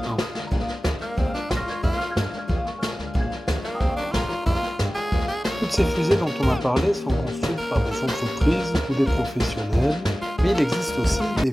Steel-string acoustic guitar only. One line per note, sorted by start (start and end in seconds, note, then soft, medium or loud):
0.02 0.18 G#3 soft
0.02 0.18 D4 medium
0.02 0.18 F4 medium
0.18 0.35 F3 medium
0.18 0.35 G#3 medium
0.18 0.35 D4 medium
0.18 0.34 F4 medium
0.35 0.50 G#3 soft
0.35 0.51 D4 medium
0.35 0.51 F4 medium
0.51 0.68 A#2 loud
0.51 0.68 F3 loud
0.51 0.68 G#3 loud
0.51 0.67 D4 loud
0.51 0.66 F4 loud
0.67 0.83 G#3 medium
0.67 0.84 D4 medium
0.67 0.84 F4 medium
0.83 1.00 F3 medium
0.83 1.01 G#3 medium
0.83 1.00 D4 medium
0.83 0.99 F4 medium
1.00 1.16 G#3 soft
1.00 1.17 D4 medium
1.00 1.17 F4 medium
1.17 1.33 A#2 medium
1.17 1.34 F3 medium
1.17 1.34 G#3 medium
1.17 1.34 D4 medium
1.17 1.33 F4 medium
1.34 1.50 G#3 soft
1.34 1.51 D4 soft
1.34 1.50 F4 soft
1.50 1.67 F3 medium
1.50 1.67 G#3 medium
1.50 1.66 D4 medium
1.50 1.65 F4 medium
1.66 1.82 G#3 soft
1.66 1.83 D4 medium
1.66 1.83 F4 medium
1.82 1.99 A#2 medium
1.82 1.99 F3 medium
1.82 2.00 G#3 medium
1.82 1.99 D4 medium
1.82 1.97 F4 medium
1.99 2.14 G#3 soft
1.99 2.15 D4 soft
1.99 2.16 F4 medium
2.15 2.32 F3 medium
2.15 2.32 G#3 medium
2.15 2.31 D4 medium
2.15 2.30 F4 medium
2.31 2.48 G#3 soft
2.31 2.48 D4 medium
2.31 2.48 F4 medium
2.48 2.65 A#2 medium
2.48 2.65 F3 loud
2.48 2.65 G#3 loud
2.48 2.64 D4 loud
2.48 2.63 F4 loud
2.64 2.81 G#3 soft
2.64 2.82 D4 soft
2.64 2.81 F4 medium
2.81 2.98 F3 medium
2.81 2.98 G#3 medium
2.81 2.98 D4 medium
2.81 2.96 F4 medium
2.97 3.13 G#3 medium
2.97 3.14 D4 medium
2.97 3.14 F4 medium
3.14 3.31 A#2 loud
3.14 3.31 F3 medium
3.14 3.31 G#3 loud
3.14 3.30 D4 medium
3.14 3.29 F4 loud
3.30 3.47 G#3 soft
3.30 3.48 D4 medium
3.30 3.47 F4 medium
3.47 3.64 F3 medium
3.47 3.64 G#3 medium
3.47 3.64 D4 medium
3.47 3.63 F4 medium
3.64 3.80 G#3 soft
3.64 3.80 D4 medium
3.64 3.80 F4 medium
3.80 3.97 A#2 medium
3.80 3.97 F3 medium
3.80 3.97 G#3 medium
3.80 3.97 D4 medium
3.80 3.96 F4 loud
3.97 4.13 G#3 soft
3.97 4.14 D4 soft
3.97 4.13 F4 soft
4.13 4.30 F3 medium
4.13 4.30 G#3 medium
4.13 4.30 D4 medium
4.13 4.28 F4 medium
4.30 4.46 G#3 soft
4.30 4.46 D4 medium
4.30 4.46 F4 medium
4.46 4.63 A#2 medium
4.46 4.63 F3 medium
4.46 4.63 G#3 medium
4.46 4.63 D4 medium
4.46 4.61 F4 medium
4.63 4.78 G#3 soft
4.63 4.79 D4 medium
4.63 4.79 F4 medium
4.79 4.95 F3 medium
4.79 4.96 G#3 medium
4.79 4.95 D4 medium
4.79 4.93 F4 medium
4.95 5.11 G#3 soft
4.95 5.12 D4 soft
4.95 5.12 F4 medium
5.12 5.28 A#2 medium
5.12 5.28 F3 medium
5.12 5.29 G#3 loud
5.12 5.28 D4 medium
5.12 5.27 F4 medium
5.28 5.44 G#3 soft
5.28 5.45 D4 soft
5.28 5.45 F4 soft
5.44 5.61 F3 medium
5.44 5.61 G#3 medium
5.44 5.61 D4 medium
5.44 5.59 F4 medium
5.61 5.78 G#3 medium
5.61 5.78 D4 soft
5.61 5.77 F4 medium
5.78 5.94 D#3 medium
5.78 5.95 A#3 medium
5.78 5.94 C#4 medium
5.78 5.92 G4 medium
5.93 6.10 A#3 soft
5.93 6.10 C#4 medium
5.93 6.10 G4 medium
6.09 6.26 D#3 medium
6.09 6.27 A#3 medium
6.09 6.26 C#4 medium
6.09 6.25 G4 medium
6.26 6.43 A#3 soft
6.26 6.44 C#4 medium
6.26 6.43 G4 soft
6.44 6.60 D#3 medium
6.44 6.60 A#3 loud
6.44 6.60 C#4 medium
6.44 6.59 G4 loud
6.60 6.76 A#3 soft
6.60 6.76 C#4 soft
6.60 6.76 G4 soft
6.76 6.93 D#3 medium
6.76 6.93 A#3 medium
6.76 6.92 C#4 medium
6.76 6.91 G4 medium
6.92 7.08 A#3 soft
6.92 7.09 C#4 medium
6.92 7.09 G4 medium
7.08 7.25 D#3 medium
7.08 7.26 A#3 loud
7.08 7.25 C#4 loud
7.08 7.23 G4 loud
7.25 7.41 A#3 medium
7.25 7.42 C#4 medium
7.25 7.42 G4 medium
7.41 7.58 D#3 medium
7.41 7.59 A#3 medium
7.41 7.58 C#4 medium
7.41 7.57 G4 medium
7.59 7.74 A#3 soft
7.59 7.74 C#4 soft
7.75 7.91 D#3 medium
7.75 7.91 A#3 medium
7.75 7.91 C#4 medium
7.75 7.89 G4 medium
7.90 8.07 A#3 soft
7.90 8.08 C#4 soft
7.90 8.07 G4 medium
8.07 8.24 D#3 medium
8.07 8.25 A#3 medium
8.07 8.24 C#4 medium
8.07 8.22 G4 medium
8.24 8.41 A#3 soft
8.24 8.41 C#4 soft
8.24 8.40 G4 medium
8.40 8.57 A#2 medium
8.40 8.57 F3 medium
8.40 8.58 G#3 loud
8.40 8.57 D4 medium
8.40 8.56 F4 loud
8.57 8.74 G#3 medium
8.57 8.74 D4 medium
8.57 8.74 F4 medium
8.74 8.90 F3 medium
8.74 8.91 G#3 medium
8.74 8.90 D4 medium
8.74 8.89 F4 medium
8.90 9.06 G#3 soft
8.90 9.07 D4 soft
8.90 9.06 F4 medium
9.06 9.23 A#2 medium
9.06 9.23 F3 medium
9.06 9.23 G#3 medium
9.06 9.23 D4 loud
9.06 9.22 F4 medium
9.23 9.39 G#3 soft
9.23 9.40 D4 soft
9.23 9.40 F4 medium
9.39 9.56 F3 medium
9.39 9.56 G#3 medium
9.39 9.55 D4 medium
9.39 9.54 F4 medium
9.56 9.72 G#3 medium
9.56 9.73 D4 medium
9.56 9.72 F4 medium
9.73 9.89 A#2 medium
9.73 9.89 F3 medium
9.73 9.89 G#3 loud
9.73 9.89 D4 medium
9.73 9.87 F4 loud
9.88 10.04 G#3 medium
9.88 10.05 D4 medium
9.88 10.05 F4 medium
10.05 10.22 F3 medium
10.05 10.22 G#3 medium
10.05 10.22 D4 medium
10.05 10.20 F4 medium
10.21 10.38 G#3 soft
10.21 10.38 D4 medium
10.21 10.38 F4 medium
10.38 10.55 A#2 medium
10.38 10.55 F3 medium
10.38 10.55 G#3 medium
10.38 10.54 D4 medium
10.38 10.53 F4 medium
10.54 10.70 G#3 soft
10.54 10.71 D4 soft
10.54 10.71 F4 medium
10.70 10.87 F3 medium
10.70 10.88 G#3 medium
10.70 10.87 D4 medium
10.70 10.85 F4 medium
10.86 11.04 G#3 soft
10.86 11.04 D4 medium
10.86 11.03 F4 medium
11.03 11.20 F2 medium
11.03 11.21 C3 medium
11.03 11.21 D#3 loud
11.03 11.20 A3 loud
11.03 11.19 C4 loud
11.03 11.18 F4 loud
11.19 11.35 D#3 soft
11.19 11.36 A3 medium
11.19 11.37 C4 medium
11.19 11.37 F4 medium
11.36 11.44 D#3 medium
11.36 11.44 A3 medium
11.36 11.44 C4 medium
11.36 11.44 F4 medium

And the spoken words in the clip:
1. Toutes ces fusées dont on a parlé sont construites par des entreprises ou des professionnels, mais il existe aussi des